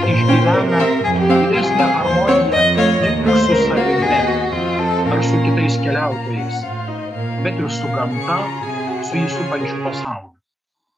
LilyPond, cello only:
\new Staff \with { instrumentName = "Cello" } { \clef bass \time 2/4 \key f \minor \tempo 4 = 120 bes,4 c4 | f,4 c,4 | \key bes \minor ees,4 f,4 | ees,4 des,4 |
dis,4 f,4 | bes,4. r8 | bes,4 a,4 | bes,4 bes,4 |
des4 c4 | des4 des4 | }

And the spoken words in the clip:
išgyvena didesnę harmoniją ne tik su savimi ar su kitais keliautojais, bet ir su gamta, su įsupančiu pasauliu.